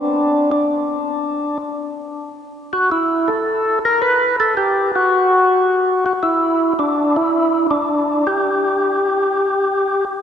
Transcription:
0.00 0.50 D4 medium
0.52 1.58 D4 medium
2.73 2.90 F#4 medium
2.91 3.30 E4 medium
3.28 3.79 A4 medium
3.85 4.01 A#4 medium
4.02 4.36 B4 loud
4.40 4.55 A4 medium
4.57 4.92 G4 medium
4.96 6.05 F#4 medium
6.06 6.13 F#4 medium
6.23 6.73 E4 medium
6.79 7.17 D4 medium
7.16 7.67 E4 medium
7.71 8.27 D4 medium
8.27 10.05 G4 medium

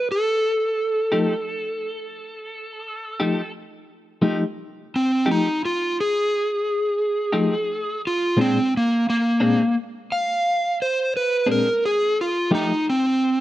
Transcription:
0.12 3.51 A4 medium
1.12 1.33 F3 medium
1.12 1.33 A3 medium
1.12 1.33 D#4 medium
1.12 1.33 G4 medium
3.20 3.41 F3 medium
3.20 3.41 A3 medium
3.20 3.40 D#4 medium
3.20 3.40 G4 medium
4.22 4.43 F3 medium
4.22 4.43 A3 medium
4.22 4.44 D#4 medium
4.22 4.44 G4 medium
4.96 5.27 C4 medium
5.26 5.48 F3 medium
5.26 5.47 A3 medium
5.26 5.47 D#4 medium
5.26 5.47 G4 medium
5.31 5.62 D#4 medium
5.65 5.97 F4 medium
6.01 8.01 G#4 medium
7.32 7.54 F3 medium
7.32 7.54 A3 medium
7.32 7.54 D#4 medium
7.32 7.54 G4 medium
8.07 8.38 F4 medium
8.37 8.58 A#2 medium
8.37 8.58 G#3 medium
8.37 8.58 C4 medium
8.37 8.58 D4 medium
8.41 8.73 C4 medium
8.77 9.08 A#3 medium
9.10 9.75 A#3 medium
9.40 9.62 A#2 medium
9.40 9.61 G#3 medium
9.40 9.61 C4 medium
9.40 9.61 D4 medium
10.12 10.78 F5 medium
10.82 11.14 C5 medium
11.17 11.48 B4 medium
11.46 11.68 A#2 medium
11.46 11.68 G#3 medium
11.46 11.68 C4 medium
11.46 11.67 D4 medium
11.51 11.83 A#4 medium
11.86 12.17 G#4 medium
12.21 12.52 F4 medium
12.51 12.71 F3 medium
12.51 12.72 A3 medium
12.51 12.72 D#4 medium
12.51 12.86 D#4 medium
12.51 12.72 G4 medium
12.90 13.40 C4 medium

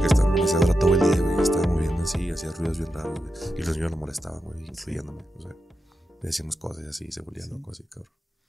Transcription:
0.00 0.98 G3 medium
0.00 0.98 D4 medium
0.00 0.98 F4 medium
0.00 6.72 G4 medium
0.00 0.98 A4 loud
0.00 6.72 D5 medium
0.00 2.40 A5 medium
0.11 kick loud
0.37 open hi-hat loud
0.62 0.73 F1 loud
0.62 kick loud
0.87 0.98 F1 medium
0.87 open hi-hat loud
1.01 1.35 G3 medium
1.01 1.35 D4 medium
1.01 1.35 F4 medium
1.01 1.35 A4 medium
1.01 open hi-hat medium
1.13 kick loud
1.38 1.49 F1 loud
1.38 2.38 G3 medium
1.38 2.38 D4 medium
1.38 2.38 F4 medium
1.38 2.39 A4 loud
1.38 open hi-hat medium
1.64 1.98 A1 loud
1.64 kick loud
1.89 open hi-hat medium
2.03 2.36 D1 medium
2.15 kick loud
2.40 open hi-hat medium
2.65 2.76 A#1 loud
2.65 kick loud
2.91 3.01 A#1 medium
2.91 open hi-hat medium
3.04 3.39 G3 medium
3.04 3.39 D4 medium
3.04 3.39 F4 medium
3.04 3.39 A#4 medium
3.04 open hi-hat medium
3.16 kick loud
3.41 3.52 A#1 loud
3.41 5.04 G3 medium
3.41 5.04 D4 medium
3.41 5.04 F4 medium
3.41 5.04 A#4 loud
3.41 open hi-hat medium
3.67 6.72 A#5 medium
3.67 kick loud
3.92 4.03 A#2 medium
3.92 kick medium
3.92 open hi-hat medium
4.18 kick loud
4.43 open hi-hat medium
4.69 4.79 A#1 loud
4.69 kick loud
4.94 5.05 A#1 medium
4.94 open hi-hat medium
5.08 5.42 G3 medium
5.08 5.42 D4 medium
5.08 5.42 F4 medium
5.08 5.42 A#4 medium
5.20 kick loud
5.45 5.55 A#1 loud
5.45 6.07 G3 medium
5.45 6.07 D4 medium
5.45 6.07 F4 medium
5.45 6.07 A#4 loud
5.45 open hi-hat medium
5.70 5.97 G1 loud
5.70 kick loud
5.96 6.06 F2 loud
6.09 6.34 A#1 medium
6.09 6.71 G3 medium
6.09 6.71 D4 medium
6.09 6.71 F4 medium
6.09 6.71 A#4 medium
6.21 kick loud
6.35 6.44 G1 medium
6.47 6.57 A#1 medium
6.47 open hi-hat loud
6.60 6.69 D2 medium

